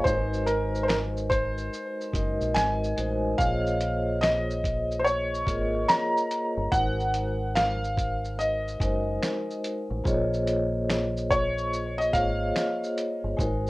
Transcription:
0.00 0.30 D#5 medium
0.04 1.68 G#1 loud
0.04 1.23 G#3 medium
0.04 1.23 D#4 medium
0.04 1.24 F#4 medium
0.04 1.24 A#4 medium
0.04 0.15 B4 medium
0.04 0.43 C5 medium
0.04 kick loud
0.04 shaker medium
0.14 1.28 C5 medium
0.33 shaker soft
0.46 0.84 A#4 medium
0.46 closed hi-hat medium
0.46 shaker soft
0.75 shaker soft
0.83 0.89 C5 medium
0.88 0.98 A#4 medium
0.88 finger snap loud
0.88 snare loud
0.88 shaker medium
1.17 shaker soft
1.30 2.51 C5 medium
1.30 kick medium
1.30 closed hi-hat medium
1.30 shaker soft
1.58 shaker soft
1.73 shaker medium
2.01 shaker soft
2.12 2.37 F#1 medium
2.12 2.75 G#3 medium
2.12 2.75 D#4 medium
2.12 2.76 F#4 medium
2.12 2.76 A#4 medium
2.12 2.77 D#5 medium
2.12 kick loud
2.12 closed hi-hat medium
2.12 shaker medium
2.41 2.54 A#1 medium
2.41 shaker medium
2.54 2.93 G#1 medium
2.54 3.41 G#5 loud
2.54 finger snap medium
2.54 snare loud
2.54 shaker medium
2.84 shaker soft
2.96 3.34 A1 medium
2.96 3.29 G#3 medium
2.96 3.29 D#4 medium
2.96 3.30 F#4 medium
2.96 3.30 A#4 medium
2.96 3.31 C5 medium
2.96 closed hi-hat medium
2.96 shaker soft
3.38 5.43 A#1 loud
3.38 4.56 A#3 medium
3.38 4.57 F4 medium
3.38 4.57 G#4 medium
3.38 4.57 C5 medium
3.38 4.58 C#5 medium
3.38 4.58 D#5 medium
3.38 4.18 F5 medium
3.38 kick loud
3.38 shaker medium
3.67 shaker soft
3.81 closed hi-hat medium
3.81 shaker medium
4.21 5.02 D#5 medium
4.21 finger snap loud
4.21 snare loud
4.21 shaker medium
4.51 shaker soft
4.64 kick medium
4.64 closed hi-hat medium
4.64 shaker soft
4.91 shaker soft
5.00 5.05 C5 medium
5.05 5.91 C#5 medium
5.05 shaker medium
5.35 shaker soft
5.46 5.84 G#1 medium
5.46 6.34 A#3 medium
5.46 6.34 F4 medium
5.46 6.34 G#4 medium
5.46 6.35 A#4 medium
5.46 6.35 C#5 medium
5.46 6.35 D#5 medium
5.46 kick medium
5.46 closed hi-hat medium
5.46 shaker soft
5.88 6.74 A#5 loud
5.88 finger snap medium
5.88 snare loud
5.88 shaker medium
6.17 shaker soft
6.31 closed hi-hat medium
6.31 shaker soft
6.57 6.71 G1 medium
6.71 8.76 G#1 loud
6.71 7.90 G#3 medium
6.71 7.90 D#4 medium
6.71 7.91 F#4 medium
6.71 7.91 A#4 medium
6.71 7.91 C5 medium
6.71 7.58 F#5 loud
6.71 kick loud
6.71 shaker medium
7.00 shaker soft
7.14 closed hi-hat medium
7.14 shaker medium
7.55 8.41 F5 loud
7.55 finger snap loud
7.55 snare loud
7.55 shaker medium
7.84 shaker soft
7.97 kick medium
7.97 closed hi-hat medium
7.97 shaker soft
8.25 shaker soft
8.39 9.60 D#5 medium
8.39 shaker medium
8.68 shaker soft
8.80 9.17 F#1 medium
8.80 9.68 G#3 medium
8.80 9.68 D#4 medium
8.80 9.68 F#4 medium
8.80 9.69 A#4 medium
8.80 9.69 C5 medium
8.80 kick medium
8.80 closed hi-hat medium
8.80 shaker medium
9.23 finger snap medium
9.23 snare loud
9.23 shaker medium
9.51 shaker soft
9.64 closed hi-hat medium
9.64 shaker medium
9.90 10.04 A1 medium
10.04 12.10 A#1 loud
10.04 11.23 A#3 loud
10.04 11.23 F4 medium
10.04 11.23 G#4 medium
10.04 11.24 C5 medium
10.04 11.24 C#5 medium
10.04 11.24 D#5 medium
10.04 kick loud
10.04 shaker medium
10.34 shaker soft
10.47 closed hi-hat medium
10.47 shaker medium
10.90 finger snap loud
10.90 snare loud
10.90 shaker medium
11.17 shaker soft
11.31 12.01 C#5 medium
11.31 kick loud
11.31 closed hi-hat medium
11.31 shaker soft
11.58 shaker soft
11.73 shaker medium
11.98 12.12 D#5 medium
11.98 shaker soft
12.13 12.51 G#1 medium
12.13 13.01 A#3 medium
12.13 13.01 F4 medium
12.13 13.01 G#4 medium
12.13 13.02 C5 medium
12.13 13.02 C#5 medium
12.13 13.02 D#5 medium
12.13 12.93 F5 medium
12.13 kick medium
12.13 closed hi-hat medium
12.13 shaker medium
12.56 finger snap medium
12.56 snare loud
12.56 shaker medium
12.84 shaker soft
12.98 closed hi-hat medium
12.98 shaker soft
13.24 13.37 G1 medium
13.37 13.69 G#1 loud
13.37 13.69 G#3 medium
13.37 13.69 D#4 medium
13.37 13.69 F#4 medium
13.37 13.69 A#4 medium
13.37 13.69 C5 medium
13.37 kick loud
13.37 shaker medium

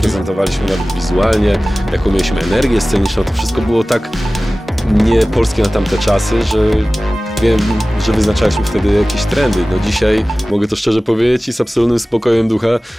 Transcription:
0.00 0.23 D#2 loud
0.00 4.96 D#3 medium
0.00 4.96 A#3 medium
0.00 4.96 F#4 loud
0.00 closed hi-hat medium
0.46 1.06 F1 loud
0.46 closed hi-hat medium
0.68 snare loud
0.80 low woodblock medium
0.90 closed hi-hat medium
0.90 low woodblock medium
1.06 1.31 E1 loud
1.23 kick loud
1.33 1.53 A#1 loud
1.33 kick medium
1.33 closed hi-hat medium
1.54 1.96 D#1 loud
1.54 kick loud
1.66 low woodblock medium
1.76 closed hi-hat medium
1.88 kick medium
1.98 2.82 D#1 loud
2.19 closed hi-hat medium
2.41 snare loud
2.53 low woodblock medium
2.62 closed hi-hat medium
2.84 3.25 D#1 medium
2.96 kick loud
3.06 closed hi-hat medium
3.06 low woodblock medium
3.27 3.69 D#2 loud
3.27 kick loud
3.39 low woodblock medium
3.49 closed hi-hat medium
3.92 closed hi-hat medium
4.13 4.33 D#1 loud
4.13 snare loud
4.25 low woodblock medium
4.35 4.55 D#1 loud
4.35 snare medium
4.35 closed hi-hat medium
4.35 low woodblock soft
4.68 kick loud
4.78 4.98 F#1 loud
4.78 kick medium
4.78 closed hi-hat medium
5.00 5.41 G#1 loud
5.00 10.50 G#3 medium
5.00 10.50 D#4 medium
5.00 10.50 C5 loud
5.00 kick loud
5.12 low woodblock medium
5.21 closed hi-hat medium
5.33 kick medium
5.43 6.28 G#1 loud
5.65 closed hi-hat medium
5.86 snare loud
5.98 low woodblock medium
6.08 closed hi-hat medium
6.29 6.71 G#1 loud
6.41 kick loud
6.51 closed hi-hat medium
6.51 low woodblock medium
6.72 7.14 G#1 loud
6.72 kick loud
6.94 closed hi-hat medium
7.37 8.22 A#1 loud
7.37 closed hi-hat medium
7.59 snare loud
7.71 low woodblock medium
7.80 closed hi-hat medium
7.80 low woodblock medium
8.14 kick loud
8.23 8.43 D#2 loud
8.23 kick medium
8.23 closed hi-hat medium
8.45 8.87 G#1 medium
8.45 kick loud
8.57 low woodblock medium
8.67 closed hi-hat medium
8.79 kick medium
8.88 9.73 G#1 loud
9.10 closed hi-hat medium
9.31 snare loud
9.43 low woodblock medium
9.53 closed hi-hat medium
9.75 10.16 G#1 loud
9.86 kick loud
9.96 closed hi-hat medium
9.96 low woodblock medium
10.18 10.50 G#1 loud
10.18 kick loud
10.30 low woodblock medium
10.39 closed hi-hat medium

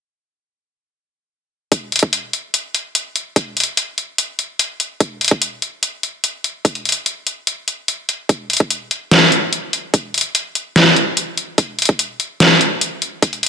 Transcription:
1.72 kick loud
1.72 closed hi-hat medium
1.92 closed hi-hat soft
1.96 closed hi-hat medium
1.99 kick medium
1.99 closed hi-hat medium
2.13 closed hi-hat medium
2.33 closed hi-hat medium
2.54 closed hi-hat medium
2.75 closed hi-hat soft
2.95 closed hi-hat medium
3.16 closed hi-hat medium
3.36 kick loud
3.36 closed hi-hat medium
3.57 closed hi-hat soft
3.60 closed hi-hat medium
3.64 closed hi-hat medium
3.77 closed hi-hat medium
3.98 closed hi-hat soft
4.18 closed hi-hat medium
4.39 closed hi-hat soft
4.59 closed hi-hat medium
4.80 closed hi-hat medium
5.00 kick loud
5.00 closed hi-hat medium
5.21 closed hi-hat soft
5.25 closed hi-hat medium
5.28 kick loud
5.28 closed hi-hat medium
5.42 closed hi-hat medium
5.62 closed hi-hat soft
5.83 closed hi-hat medium
6.03 closed hi-hat soft
6.24 closed hi-hat medium
6.44 closed hi-hat soft
6.65 kick loud
6.65 closed hi-hat medium
6.75 closed hi-hat soft
6.85 closed hi-hat soft
6.89 closed hi-hat medium
6.92 closed hi-hat medium
7.06 closed hi-hat medium
7.27 closed hi-hat soft
7.47 closed hi-hat medium
7.68 closed hi-hat soft
7.88 closed hi-hat medium
8.09 closed hi-hat soft
8.29 kick loud
8.29 closed hi-hat medium
8.50 closed hi-hat soft
8.53 closed hi-hat medium
8.57 kick loud
8.57 closed hi-hat medium
8.70 closed hi-hat medium
8.91 closed hi-hat soft
9.11 snare loud
9.11 closed hi-hat medium
9.32 closed hi-hat soft
9.53 closed hi-hat medium
9.73 closed hi-hat soft
9.94 kick loud
9.94 closed hi-hat medium
10.14 closed hi-hat soft
10.18 closed hi-hat medium
10.21 closed hi-hat medium
10.35 closed hi-hat medium
10.55 closed hi-hat soft
10.76 snare loud
10.76 closed hi-hat medium
10.96 closed hi-hat soft
11.17 closed hi-hat medium
11.38 closed hi-hat soft
11.58 kick loud
11.58 closed hi-hat medium
11.79 closed hi-hat soft
11.82 closed hi-hat medium
11.85 kick loud
11.85 closed hi-hat medium
11.99 closed hi-hat medium
12.20 closed hi-hat medium
12.40 snare loud
12.40 closed hi-hat medium
12.61 closed hi-hat soft
12.81 closed hi-hat medium
13.02 closed hi-hat medium
13.22 kick loud
13.22 closed hi-hat medium
13.33 closed hi-hat soft
13.43 closed hi-hat soft

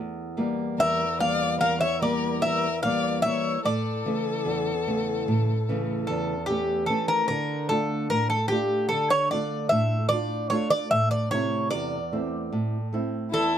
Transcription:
0.00 0.76 E2 medium
0.37 1.03 E3 soft
0.37 1.03 G3 soft
0.37 1.03 A#3 medium
0.78 1.58 E2 medium
0.78 1.17 A#4 medium
0.78 1.17 E5 loud
1.19 1.85 E3 soft
1.19 1.85 G3 soft
1.19 1.85 A#3 soft
1.19 1.58 D5 loud
1.19 1.60 F5 loud
1.61 2.40 E2 medium
1.61 1.79 A#4 medium
1.61 1.80 F5 loud
1.81 2.00 C#5 medium
1.81 2.02 E5 medium
2.02 2.67 E3 medium
2.02 2.67 G3 soft
2.02 2.67 A#3 medium
2.02 2.39 A#4 medium
2.02 2.40 D5 medium
2.42 3.21 E2 medium
2.42 2.81 A#4 medium
2.42 2.80 E5 medium
2.83 3.23 E3 soft
2.83 3.23 G3 soft
2.83 3.24 A#3 medium
2.83 3.22 D5 medium
2.83 3.21 F5 medium
3.22 3.56 E3 medium
3.22 3.57 G3 soft
3.22 3.57 A#3 medium
3.22 3.61 E5 loud
3.27 3.63 C#5 medium
3.65 4.05 A2 medium
3.65 6.45 A4 medium
3.65 6.45 D5 medium
4.06 4.71 C#3 medium
4.06 4.71 E3 medium
4.06 4.71 A3 soft
4.45 5.24 E2 medium
4.87 5.52 C#3 soft
4.87 5.52 E3 soft
4.87 5.52 A3 soft
5.28 6.06 A2 medium
5.69 6.34 C#3 medium
5.69 6.33 E3 medium
5.69 6.33 A3 soft
6.07 6.88 E2 medium
6.07 6.45 A4 medium
6.46 6.88 E3 soft
6.46 6.89 A3 soft
6.46 6.89 C#4 medium
6.46 6.85 G4 medium
6.86 7.22 E3 medium
6.86 7.22 A3 soft
6.86 7.22 C#4 medium
6.86 7.06 A4 medium
7.08 7.27 A#4 medium
7.28 8.08 D3 medium
7.28 7.69 A#4 medium
7.69 8.35 A3 medium
7.69 8.35 D4 medium
7.69 8.35 F4 medium
7.69 8.07 A4 medium
8.10 8.89 A2 medium
8.10 8.29 A#4 loud
8.30 8.48 A4 medium
8.48 9.15 A3 soft
8.48 9.15 D4 soft
8.48 9.16 F4 medium
8.48 8.88 G4 medium
8.89 9.70 D3 medium
8.89 9.08 A4 medium
9.10 9.29 C#5 loud
9.31 9.96 A3 soft
9.31 9.96 D4 medium
9.31 9.97 F4 medium
9.31 9.69 D5 medium
9.69 10.49 A2 medium
9.69 10.08 E5 medium
10.09 10.50 A3 soft
10.09 10.51 D4 soft
10.09 10.51 F4 medium
10.09 10.47 D5 loud
10.50 10.84 A3 medium
10.50 10.84 D4 soft
10.50 10.84 F4 medium
10.50 10.69 C#5 medium
10.70 10.90 D5 loud
10.91 11.69 A2 medium
10.91 11.10 E5 loud
11.11 11.30 D5 medium
11.31 11.96 C3 soft
11.31 11.96 A3 medium
11.31 11.97 E4 medium
11.31 11.69 C#5 loud
11.71 12.50 E2 medium
11.71 12.87 D5 medium
12.12 12.76 A3 soft
12.12 12.76 C4 soft
12.12 12.76 E4 soft
12.52 13.30 A2 medium
12.93 13.56 A3 medium
12.93 13.56 C4 soft
12.93 13.57 E4 medium
13.31 13.57 E2 medium
13.31 13.57 E4 medium
13.31 13.57 A4 medium

